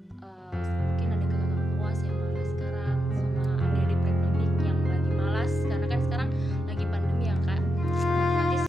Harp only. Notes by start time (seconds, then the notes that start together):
0.52 F2
0.79 C3
1.05 G#3
1.31 C4
1.57 G4
1.83 C5
2.09 G#4
2.35 C5
2.61 C4
2.86 C3
3.10 G#3
3.36 C3
3.60 F2
3.84 C3
4.09 G#3
4.34 C#4
4.58 D#4
4.85 C5
5.11 G#4
5.37 C5
5.64 C#4
5.92 C3
6.21 G#3
6.50 C3
6.77 F2
7.03 C3
7.30 G#3
7.56 A#3
7.83 D#4
8.10 G4
8.35 D#4
8.60 G4